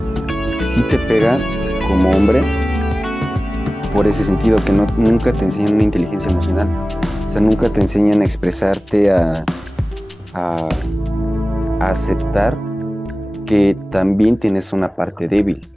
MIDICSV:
0, 0, Header, 1, 6, 480
1, 0, Start_track
1, 0, Tempo, 612245
1, 710, Time_signature, 4, 2, 24, 8
1, 11492, End_track
2, 0, Start_track
2, 0, Title_t, "Electric slide guitar"
2, 0, Program_c, 0, 29
2, 233, Note_on_c, 0, 73, 97
2, 468, Note_on_c, 0, 71, 99
2, 479, Note_off_c, 0, 73, 0
2, 700, Note_on_c, 0, 74, 117
2, 716, Note_off_c, 0, 71, 0
2, 938, Note_off_c, 0, 74, 0
2, 942, Note_on_c, 0, 73, 109
2, 1416, Note_off_c, 0, 73, 0
2, 1419, Note_on_c, 0, 71, 95
2, 1664, Note_on_c, 0, 69, 102
2, 1672, Note_off_c, 0, 71, 0
2, 1900, Note_off_c, 0, 69, 0
2, 1903, Note_on_c, 0, 67, 92
2, 2356, Note_off_c, 0, 67, 0
2, 2385, Note_on_c, 0, 66, 72
2, 2611, Note_off_c, 0, 66, 0
2, 11492, End_track
3, 0, Start_track
3, 0, Title_t, "Handpan"
3, 0, Program_c, 1, 114
3, 0, Note_on_c, 1, 54, 68
3, 117, Note_off_c, 1, 54, 0
3, 124, Note_on_c, 1, 61, 69
3, 225, Note_off_c, 1, 61, 0
3, 229, Note_on_c, 1, 64, 101
3, 306, Note_off_c, 1, 64, 0
3, 364, Note_on_c, 1, 64, 96
3, 460, Note_off_c, 1, 64, 0
3, 471, Note_on_c, 1, 69, 99
3, 591, Note_off_c, 1, 69, 0
3, 603, Note_on_c, 1, 61, 98
3, 699, Note_off_c, 1, 61, 0
3, 711, Note_on_c, 1, 57, 89
3, 837, Note_off_c, 1, 57, 0
3, 843, Note_on_c, 1, 52, 84
3, 904, Note_off_c, 1, 52, 0
3, 950, Note_on_c, 1, 54, 104
3, 1071, Note_off_c, 1, 54, 0
3, 1086, Note_on_c, 1, 64, 107
3, 1181, Note_off_c, 1, 64, 0
3, 1190, Note_on_c, 1, 57, 92
3, 1267, Note_off_c, 1, 57, 0
3, 1324, Note_on_c, 1, 61, 69
3, 1425, Note_off_c, 1, 61, 0
3, 1431, Note_on_c, 1, 66, 71
3, 1558, Note_off_c, 1, 66, 0
3, 1565, Note_on_c, 1, 61, 74
3, 1660, Note_off_c, 1, 61, 0
3, 1670, Note_on_c, 1, 69, 98
3, 1747, Note_off_c, 1, 69, 0
3, 1804, Note_on_c, 1, 57, 76
3, 1905, Note_off_c, 1, 57, 0
3, 1909, Note_on_c, 1, 61, 103
3, 2037, Note_off_c, 1, 61, 0
3, 2043, Note_on_c, 1, 59, 98
3, 2145, Note_off_c, 1, 59, 0
3, 2151, Note_on_c, 1, 57, 102
3, 2227, Note_off_c, 1, 57, 0
3, 2286, Note_on_c, 1, 61, 73
3, 2384, Note_off_c, 1, 61, 0
3, 2393, Note_on_c, 1, 61, 76
3, 2512, Note_off_c, 1, 61, 0
3, 2525, Note_on_c, 1, 61, 73
3, 2620, Note_off_c, 1, 61, 0
3, 11492, End_track
4, 0, Start_track
4, 0, Title_t, "Analog synth pad"
4, 0, Program_c, 2, 89
4, 0, Note_on_c, 2, 49, 83
4, 0, Note_on_c, 2, 57, 70
4, 689, Note_off_c, 2, 57, 0
4, 690, Note_off_c, 2, 49, 0
4, 713, Note_on_c, 2, 57, 72
4, 715, Note_on_c, 2, 49, 81
4, 2613, Note_off_c, 2, 57, 0
4, 2614, Note_off_c, 2, 49, 0
4, 2635, Note_on_c, 2, 57, 72
4, 2635, Note_on_c, 2, 67, 86
4, 2637, Note_on_c, 2, 50, 76
4, 4534, Note_off_c, 2, 57, 0
4, 4534, Note_off_c, 2, 67, 0
4, 4555, Note_on_c, 2, 64, 88
4, 4556, Note_on_c, 2, 55, 74
4, 6442, Note_off_c, 2, 50, 0
4, 6454, Note_off_c, 2, 55, 0
4, 6454, Note_off_c, 2, 64, 0
4, 8392, Note_on_c, 2, 64, 86
4, 8393, Note_on_c, 2, 57, 70
4, 8394, Note_on_c, 2, 49, 74
4, 10907, Note_off_c, 2, 64, 0
4, 10908, Note_off_c, 2, 49, 0
4, 10908, Note_off_c, 2, 57, 0
4, 11492, End_track
5, 0, Start_track
5, 0, Title_t, "Sub bass"
5, 0, Program_c, 3, 38
5, 0, Note_on_c, 3, 35, 91
5, 223, Note_off_c, 3, 35, 0
5, 228, Note_on_c, 3, 30, 104
5, 391, Note_off_c, 3, 30, 0
5, 469, Note_on_c, 3, 35, 92
5, 631, Note_off_c, 3, 35, 0
5, 711, Note_on_c, 3, 38, 101
5, 795, Note_off_c, 3, 38, 0
5, 1085, Note_on_c, 3, 26, 93
5, 1432, Note_on_c, 3, 38, 86
5, 1444, Note_off_c, 3, 26, 0
5, 2329, Note_off_c, 3, 38, 0
5, 2764, Note_on_c, 3, 33, 91
5, 2831, Note_off_c, 3, 33, 0
5, 3004, Note_on_c, 3, 28, 103
5, 3351, Note_on_c, 3, 33, 90
5, 3363, Note_off_c, 3, 28, 0
5, 4248, Note_off_c, 3, 33, 0
5, 4551, Note_on_c, 3, 28, 106
5, 4635, Note_off_c, 3, 28, 0
5, 4923, Note_on_c, 3, 40, 91
5, 5270, Note_on_c, 3, 28, 96
5, 5282, Note_off_c, 3, 40, 0
5, 6168, Note_off_c, 3, 28, 0
5, 8392, Note_on_c, 3, 33, 98
5, 9800, Note_off_c, 3, 33, 0
5, 11492, End_track
6, 0, Start_track
6, 0, Title_t, "Drums"
6, 124, Note_on_c, 9, 64, 93
6, 126, Note_on_c, 9, 82, 66
6, 202, Note_off_c, 9, 64, 0
6, 204, Note_off_c, 9, 82, 0
6, 235, Note_on_c, 9, 82, 58
6, 313, Note_off_c, 9, 82, 0
6, 368, Note_on_c, 9, 82, 34
6, 447, Note_off_c, 9, 82, 0
6, 471, Note_on_c, 9, 63, 58
6, 549, Note_off_c, 9, 63, 0
6, 606, Note_on_c, 9, 82, 68
6, 611, Note_on_c, 9, 62, 49
6, 684, Note_off_c, 9, 82, 0
6, 690, Note_off_c, 9, 62, 0
6, 710, Note_on_c, 9, 36, 127
6, 713, Note_on_c, 9, 82, 59
6, 789, Note_off_c, 9, 36, 0
6, 792, Note_off_c, 9, 82, 0
6, 847, Note_on_c, 9, 82, 36
6, 925, Note_off_c, 9, 82, 0
6, 948, Note_on_c, 9, 62, 47
6, 952, Note_on_c, 9, 64, 93
6, 1027, Note_off_c, 9, 62, 0
6, 1030, Note_off_c, 9, 64, 0
6, 1087, Note_on_c, 9, 82, 71
6, 1089, Note_on_c, 9, 62, 49
6, 1166, Note_off_c, 9, 82, 0
6, 1167, Note_off_c, 9, 62, 0
6, 1194, Note_on_c, 9, 82, 61
6, 1272, Note_off_c, 9, 82, 0
6, 1329, Note_on_c, 9, 82, 36
6, 1407, Note_off_c, 9, 82, 0
6, 1434, Note_on_c, 9, 62, 36
6, 1512, Note_off_c, 9, 62, 0
6, 1561, Note_on_c, 9, 62, 53
6, 1570, Note_on_c, 9, 82, 65
6, 1639, Note_off_c, 9, 62, 0
6, 1648, Note_off_c, 9, 82, 0
6, 1670, Note_on_c, 9, 38, 79
6, 1675, Note_on_c, 9, 82, 55
6, 1748, Note_off_c, 9, 38, 0
6, 1754, Note_off_c, 9, 82, 0
6, 1808, Note_on_c, 9, 63, 33
6, 1809, Note_on_c, 9, 82, 35
6, 1886, Note_off_c, 9, 63, 0
6, 1887, Note_off_c, 9, 82, 0
6, 2049, Note_on_c, 9, 82, 66
6, 2128, Note_off_c, 9, 82, 0
6, 2155, Note_on_c, 9, 82, 55
6, 2234, Note_off_c, 9, 82, 0
6, 2285, Note_on_c, 9, 36, 90
6, 2289, Note_on_c, 9, 82, 33
6, 2364, Note_off_c, 9, 36, 0
6, 2367, Note_off_c, 9, 82, 0
6, 2520, Note_on_c, 9, 64, 82
6, 2528, Note_on_c, 9, 82, 70
6, 2598, Note_off_c, 9, 64, 0
6, 2607, Note_off_c, 9, 82, 0
6, 2632, Note_on_c, 9, 36, 115
6, 2635, Note_on_c, 9, 82, 50
6, 2710, Note_off_c, 9, 36, 0
6, 2713, Note_off_c, 9, 82, 0
6, 2768, Note_on_c, 9, 82, 33
6, 2847, Note_off_c, 9, 82, 0
6, 2871, Note_on_c, 9, 62, 51
6, 2872, Note_on_c, 9, 64, 86
6, 2949, Note_off_c, 9, 62, 0
6, 2950, Note_off_c, 9, 64, 0
6, 3005, Note_on_c, 9, 62, 57
6, 3008, Note_on_c, 9, 82, 68
6, 3084, Note_off_c, 9, 62, 0
6, 3087, Note_off_c, 9, 82, 0
6, 3114, Note_on_c, 9, 82, 58
6, 3192, Note_off_c, 9, 82, 0
6, 3248, Note_on_c, 9, 82, 32
6, 3327, Note_off_c, 9, 82, 0
6, 3350, Note_on_c, 9, 62, 38
6, 3429, Note_off_c, 9, 62, 0
6, 3481, Note_on_c, 9, 62, 47
6, 3487, Note_on_c, 9, 82, 65
6, 3559, Note_off_c, 9, 62, 0
6, 3565, Note_off_c, 9, 82, 0
6, 3589, Note_on_c, 9, 38, 74
6, 3595, Note_on_c, 9, 82, 54
6, 3667, Note_off_c, 9, 38, 0
6, 3673, Note_off_c, 9, 82, 0
6, 3717, Note_on_c, 9, 64, 81
6, 3730, Note_on_c, 9, 82, 32
6, 3795, Note_off_c, 9, 64, 0
6, 3809, Note_off_c, 9, 82, 0
6, 3831, Note_on_c, 9, 36, 97
6, 3909, Note_off_c, 9, 36, 0
6, 3962, Note_on_c, 9, 64, 83
6, 3969, Note_on_c, 9, 82, 64
6, 4040, Note_off_c, 9, 64, 0
6, 4048, Note_off_c, 9, 82, 0
6, 4075, Note_on_c, 9, 82, 52
6, 4153, Note_off_c, 9, 82, 0
6, 4209, Note_on_c, 9, 82, 32
6, 4287, Note_off_c, 9, 82, 0
6, 4302, Note_on_c, 9, 63, 55
6, 4380, Note_off_c, 9, 63, 0
6, 4443, Note_on_c, 9, 62, 53
6, 4447, Note_on_c, 9, 82, 67
6, 4521, Note_off_c, 9, 62, 0
6, 4525, Note_off_c, 9, 82, 0
6, 4550, Note_on_c, 9, 36, 123
6, 4556, Note_on_c, 9, 82, 55
6, 4629, Note_off_c, 9, 36, 0
6, 4634, Note_off_c, 9, 82, 0
6, 4690, Note_on_c, 9, 82, 32
6, 4768, Note_off_c, 9, 82, 0
6, 4930, Note_on_c, 9, 82, 64
6, 5009, Note_off_c, 9, 82, 0
6, 5036, Note_on_c, 9, 82, 57
6, 5114, Note_off_c, 9, 82, 0
6, 5169, Note_on_c, 9, 82, 32
6, 5247, Note_off_c, 9, 82, 0
6, 5409, Note_on_c, 9, 82, 69
6, 5488, Note_off_c, 9, 82, 0
6, 5510, Note_on_c, 9, 38, 78
6, 5516, Note_on_c, 9, 82, 55
6, 5588, Note_off_c, 9, 38, 0
6, 5594, Note_off_c, 9, 82, 0
6, 5650, Note_on_c, 9, 82, 33
6, 5728, Note_off_c, 9, 82, 0
6, 5889, Note_on_c, 9, 82, 65
6, 5967, Note_off_c, 9, 82, 0
6, 5997, Note_on_c, 9, 82, 51
6, 6075, Note_off_c, 9, 82, 0
6, 6125, Note_on_c, 9, 36, 97
6, 6131, Note_on_c, 9, 82, 33
6, 6203, Note_off_c, 9, 36, 0
6, 6209, Note_off_c, 9, 82, 0
6, 6370, Note_on_c, 9, 82, 67
6, 6448, Note_off_c, 9, 82, 0
6, 6471, Note_on_c, 9, 36, 116
6, 6476, Note_on_c, 9, 82, 55
6, 6549, Note_off_c, 9, 36, 0
6, 6554, Note_off_c, 9, 82, 0
6, 6610, Note_on_c, 9, 82, 35
6, 6688, Note_off_c, 9, 82, 0
6, 6849, Note_on_c, 9, 82, 69
6, 6927, Note_off_c, 9, 82, 0
6, 6957, Note_on_c, 9, 82, 55
6, 7035, Note_off_c, 9, 82, 0
6, 7089, Note_on_c, 9, 82, 33
6, 7167, Note_off_c, 9, 82, 0
6, 7192, Note_on_c, 9, 36, 56
6, 7270, Note_off_c, 9, 36, 0
6, 7329, Note_on_c, 9, 82, 66
6, 7407, Note_off_c, 9, 82, 0
6, 7431, Note_on_c, 9, 38, 81
6, 7437, Note_on_c, 9, 82, 54
6, 7509, Note_off_c, 9, 38, 0
6, 7515, Note_off_c, 9, 82, 0
6, 7570, Note_on_c, 9, 82, 33
6, 7648, Note_off_c, 9, 82, 0
6, 7672, Note_on_c, 9, 36, 106
6, 7751, Note_off_c, 9, 36, 0
6, 7810, Note_on_c, 9, 82, 68
6, 7889, Note_off_c, 9, 82, 0
6, 7917, Note_on_c, 9, 82, 57
6, 7995, Note_off_c, 9, 82, 0
6, 8051, Note_on_c, 9, 82, 32
6, 8130, Note_off_c, 9, 82, 0
6, 8291, Note_on_c, 9, 82, 67
6, 8369, Note_off_c, 9, 82, 0
6, 8393, Note_on_c, 9, 38, 107
6, 8393, Note_on_c, 9, 43, 107
6, 8471, Note_off_c, 9, 38, 0
6, 8471, Note_off_c, 9, 43, 0
6, 11492, End_track
0, 0, End_of_file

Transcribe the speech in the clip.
sí te pega como hombre por ese sentido, que no, nunca te enseñan una inteligencia emocional. Sea, nunca te enseñan a expresarte, a, a aceptar que también tienes una parte débil.